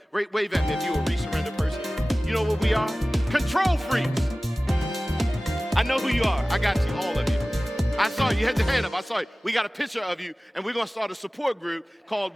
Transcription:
0.54 D#2 G3 D#4 F4 G4 C5 G5, kick, closed hi-hat, shaker
0.68 closed hi-hat, high bongo, high conga
0.81 open hi-hat, shaker
0.94 D#2, closed hi-hat, high bongo, shaker
1.06 D#4 F4 G4 C5 F5, kick, snare, closed hi-hat, shaker
1.19 closed hi-hat, low conga
1.32 D#2 D#4 F4 G4 C5, cross-stick, open hi-hat, high conga, shaker
1.46 closed hi-hat, shaker
1.58 C2 D#5, muted clean electric guitar stroke, kick, closed hi-hat, shaker
1.71 D#4 F4 G4 D5, closed hi-hat
1.84 G3 D#4 F4 C5, open hi-hat, shaker
1.97 A#1, cross-stick, closed hi-hat, high conga, shaker
2.09 D#4 F4 G4 C5, kick, snare, closed hi-hat, shaker
2.24 D#2, closed hi-hat
2.35 C5, open hi-hat, high bongo, shaker
2.50 closed hi-hat, shaker
2.61 C2 A#3 D#4 F4 A#4 D5, kick, closed hi-hat, shaker
2.75 closed hi-hat, high bongo, high conga, low conga
2.88 open hi-hat, shaker
3.01 C2, closed hi-hat, high bongo, shaker
3.13 D#4 F4 A#4 D5, kick, snare, closed hi-hat, shaker
3.27 closed hi-hat, low conga
3.39 C2 D#4 F4 A#4 D5, open hi-hat, high conga, shaker
3.53 closed hi-hat, shaker
3.65 C2, kick, closed hi-hat, shaker
3.79 D#4 F4 A#4 D5, closed hi-hat
3.91 C3 A#3 D#4 F4 D5, open hi-hat, shaker
4.04 cross-stick, closed hi-hat, high conga, shaker
4.17 D#4 F4 A#4 D5, kick, snare, closed hi-hat, shaker
4.30 closed hi-hat, high bongo
4.43 A#2, open hi-hat, shaker
4.56 C2, closed hi-hat, shaker
4.67 D#2 G3 D#4 F4 G4 C5 G5, kick, closed hi-hat, shaker
4.81 closed hi-hat, high bongo, high conga
4.94 open hi-hat, shaker
5.08 D#2, closed hi-hat, high bongo, shaker
5.20 D#4 F4 G4 A#4 F5, kick, snare, closed hi-hat, shaker
5.28 D#5
5.34 F5, closed hi-hat, low conga
5.46 D#2 D#4 F4 G4 A#4, cross-stick, open hi-hat, high conga, shaker
5.60 closed hi-hat, shaker
5.72 C2 D#5, kick, closed hi-hat, shaker
5.85 D#4 F4 G4 A#4, closed hi-hat
5.97 G3 D#4 F4 C5, open hi-hat, shaker
6.11 A#1, cross-stick, closed hi-hat, high conga, shaker
6.21 D#4 F4 G4 C5 F5 G5, kick, snare, closed hi-hat, shaker
6.37 A#1 D5, closed hi-hat
6.49 G#3 D4 G#4 A#4 C5, open hi-hat, high bongo, shaker
6.63 closed hi-hat, shaker
6.75 A#1 A#3 D4 G#4 C5 D5, kick, closed hi-hat, shaker
6.89 closed hi-hat, high bongo, high conga, low conga
7.01 open hi-hat, shaker
7.15 A#1, closed hi-hat, high bongo, shaker
7.27 D4 G#4 A#4 D5, kick, snare, closed hi-hat, shaker
7.40 closed hi-hat, low conga
7.53 A#1 D4 G#4 A#4 C5, open hi-hat, high conga, shaker
7.66 closed hi-hat, shaker
7.78 A#2, kick, closed hi-hat, shaker
7.92 D4 G#4 A#4 C5, closed hi-hat
8.04 open hi-hat, shaker
8.17 G#2 A#3 D4 G#4 D5, cross-stick, closed hi-hat, high conga, shaker
8.30 D4 G#4 A#4 D5, kick, snare, closed hi-hat, shaker
8.44 closed hi-hat, high bongo
8.55 D#2 G3 D#4 F4 G4 A#4 C5, kick, crash, shaker
8.69 shaker

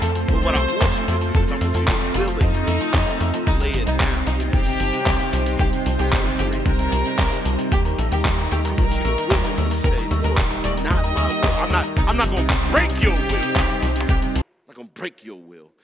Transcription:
Already playing: A3 C4 F4 C5
0.02 F2 A3 A4, closed hi-hat
0.15 F3, closed hi-hat
0.28 C2 F3 C5, kick, closed hi-hat
0.42 F2, closed hi-hat
0.55 C2 A3, closed hi-hat
0.68 F3, closed hi-hat
0.82 F2 F3, kick, clap, closed hi-hat
0.95 F2, closed hi-hat
1.08 F2 A3, closed hi-hat
1.21 F3, closed hi-hat
1.35 F2 F3 A4, kick, closed hi-hat
1.48 F2, closed hi-hat
1.61 F2 A3, closed hi-hat
1.74 F2 F3 A4, closed hi-hat
1.88 F1 F3, kick, clap, closed hi-hat
2.01 F2, closed hi-hat
2.14 F1 A3 F4, closed hi-hat
2.28 F3, closed hi-hat
2.41 F2 F3 D#4, kick, closed hi-hat
2.54 F2, closed hi-hat
2.67 F2 A3, closed hi-hat
2.81 F3, closed hi-hat
2.94 F2 F3, kick, clap, closed hi-hat
3.07 F2, closed hi-hat
3.21 F2 A3, closed hi-hat
3.34 F3, closed hi-hat
3.47 C2 C3 G3 D#4 C5, kick, closed hi-hat
3.60 C3, closed hi-hat
3.74 G1 F3, closed hi-hat
3.87 C2 C3 D#4, closed hi-hat
4.00 C2 C3, kick, clap, closed hi-hat
4.13 C3, closed hi-hat
4.27 C2 F3 D#4, closed hi-hat
4.40 C3, closed hi-hat
4.53 G1 C3 G4, kick, closed hi-hat
4.66 C3, closed hi-hat
4.80 G1 F3, closed hi-hat
4.93 C3, closed hi-hat
5.06 C2 C3, kick, clap, closed hi-hat
5.20 C3, closed hi-hat
5.33 C2 F3, closed hi-hat
5.46 C3, closed hi-hat
5.59 C2 C3 G4, kick, closed hi-hat
5.73 C3, closed hi-hat
5.86 C2 F3, closed hi-hat
5.99 C2 C3 G4, closed hi-hat
6.13 G1 C3, kick, clap, closed hi-hat
6.26 C3, closed hi-hat
6.39 G1 F3 G4, closed hi-hat
6.52 C3, closed hi-hat
6.65 C2 C3 A#4, kick, closed hi-hat
6.79 C3, closed hi-hat
6.92 C2 F3, closed hi-hat
7.06 C3, closed hi-hat
7.19 C2 C3, kick, clap, closed hi-hat
7.32 C3, closed hi-hat
7.45 C2 F3, closed hi-hat
7.59 C3, closed hi-hat
7.72 D#2 D#3 D#4 G4 A#5, kick, closed hi-hat
7.85 D#3, closed hi-hat
7.99 A#1 A3, closed hi-hat
8.12 D#2 D#3 G4, closed hi-hat
8.25 D#2 D#3, kick, clap, closed hi-hat
8.38 D#3, closed hi-hat
8.52 D#2 A3 G4, closed hi-hat
8.65 D#3, closed hi-hat
8.78 A#1 D#3 A#4, kick, closed hi-hat
8.91 D#3, closed hi-hat
9.05 A#1 A3, closed hi-hat
9.18 D#3, closed hi-hat
9.31 D#2 D#3, kick, clap, closed hi-hat
9.45 D#3, closed hi-hat
9.58 D#2 A3, closed hi-hat
9.71 D#3, closed hi-hat
9.84 D#2 D#3 D#4 A#4, kick, closed hi-hat
9.98 D#3, closed hi-hat
10.11 D#2 A3, closed hi-hat
10.24 D#2 D#3 A#4, closed hi-hat
10.37 D#1 D#3, kick, clap, closed hi-hat
10.51 D#3, closed hi-hat
10.64 D#1 A3 D5, closed hi-hat
10.77 D#3, closed hi-hat
10.90 D#2 D#3 D#5, kick, closed hi-hat
11.04 D#3, closed hi-hat
11.17 D#2 A3, closed hi-hat
11.30 D#3, closed hi-hat
11.44 D#2 D#3, kick, clap, closed hi-hat
11.57 D#3, closed hi-hat
11.70 D#2 A3, closed hi-hat
11.83 D#3, closed hi-hat
11.97 C2 C3 C4 D#4 C5, kick, closed hi-hat
12.10 C3, closed hi-hat
12.23 G1 F3, closed hi-hat
12.36 C2 C3 D#4, closed hi-hat
12.50 C2 C3, kick, clap, closed hi-hat
12.63 C3, closed hi-hat
12.76 C2 F3 D#4, closed hi-hat
12.89 C3, closed hi-hat
13.03 G1 C3 G4, kick, closed hi-hat
13.16 C3, closed hi-hat
13.29 G1 F3, closed hi-hat
13.43 C3, closed hi-hat
13.56 C2 C3, kick, clap, closed hi-hat
13.69 C3, closed hi-hat
13.82 C2 F3, closed hi-hat
13.96 C3, closed hi-hat
14.09 C2 C3 G4, kick, closed hi-hat
14.22 C3, closed hi-hat
14.36 C2 F3, closed hi-hat

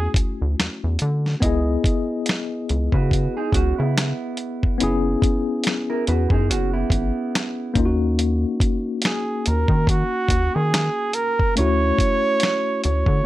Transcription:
Already playing: A3 C#4 E4 F#4 G#4
0.14 D2, kick, closed hi-hat
0.42 D2
0.60 E2, finger snap, snare, closed hi-hat
0.84 E2
0.99 D3, closed hi-hat
1.26 snare
1.40 C#2 B3 E4 D#5, kick, closed hi-hat
1.46 G#4
1.84 kick, closed hi-hat
2.26 snare, closed hi-hat
2.30 finger snap
2.69 C#2, closed hi-hat
2.92 C#3 F#4 B4, kick
3.11 kick, closed hi-hat
3.37 D#4 G#4
3.52 C#2 C#4 F#4, kick, closed hi-hat
3.78 C#3 B3 E4
3.98 finger snap, snare, closed hi-hat
4.37 closed hi-hat
4.63 kick
4.78 B3 C#4 E4, closed hi-hat
4.83 F#1 G#4
5.22 kick, closed hi-hat
5.64 snare, closed hi-hat
5.68 finger snap
5.90 E4 A#4
6.07 E2 F#4 B4, closed hi-hat
6.30 F#2 D#4 G#4, kick
6.50 F#1 C#4 F#4, closed hi-hat
6.73 B3 E4
6.90 G#1, kick, closed hi-hat
7.35 finger snap, snare, closed hi-hat
7.74 D#2 A#3 C#4 D#4, kick, closed hi-hat
7.79 F4
7.85 F#4
8.19 closed hi-hat
8.60 kick, closed hi-hat
9.02 G#4, snare, closed hi-hat
9.06 finger snap
9.46 D#2 A#4, closed hi-hat
9.68 D#3, kick
9.87 F#4, kick, closed hi-hat
10.29 D#2, kick, closed hi-hat
10.55 D#3 G#4
10.74 finger snap, snare, closed hi-hat
11.13 A#4, closed hi-hat
11.39 kick
11.56 D2 A3 C#4 E4 C#5, closed hi-hat
11.60 F#4
11.99 kick, closed hi-hat
12.40 snare, closed hi-hat
12.44 finger snap
12.84 D2 C#5, closed hi-hat
13.06 D3, kick

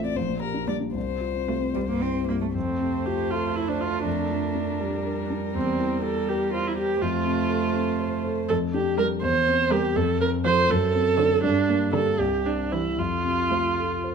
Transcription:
Already playing: A1 A2 C4 F4
0.03 C4 D5
0.15 A#1 C5
0.28 A#2
0.41 G4 A#4
0.54 D4
0.67 A#2 G3 D4 D5
0.80 D4
0.94 C2 C5
1.07 C3
1.21 F4
1.34 C4
1.47 C3 A3 F4
1.60 C4
1.74 C2 G3
1.87 G2 A#3
2.01 C4 E4
2.15 C4
2.27 G2 A#3 E4
2.41 A3 C4
2.54 F2 A3 C4 C5
2.81 C3
3.05 F4 G4
3.31 F4 A4
3.56 E4 C5
3.68 D4
3.80 F4
4.05 F2 D4 A#4
4.30 F3
4.55 D4
4.80 G3 G4
5.05 A#4
5.30 D4
5.55 E2 C4
5.79 E3
6.03 G4 A4
6.29 G4 A#4
6.53 F4 C5
6.67 E4
6.77 G4
7.01 F2 A3 F4 C5
7.26 C3
7.50 A4
7.75 C4
8.00 C5
8.25 A4
8.49 F2 A4
8.74 D4 G4
8.98 G3 G4 A#4
9.22 E2 C5
9.47 C4
9.71 G3 G4 A#4
9.96 F2 A4
10.20 C4 A#4
10.45 F3 F4 A4 C5
10.70 F#2 A4
10.95 C4
11.18 D3 D4 A4 C5
11.44 G2 D4
11.69 A#3
11.93 D3 D4 G4 A4 A#4
12.19 C2 G4
12.45 C4 D4
12.71 E3 E4 G4 C5
12.98 F2 F4
13.24 C3
13.51 A3 F4 C5
13.78 A4
14.04 C5

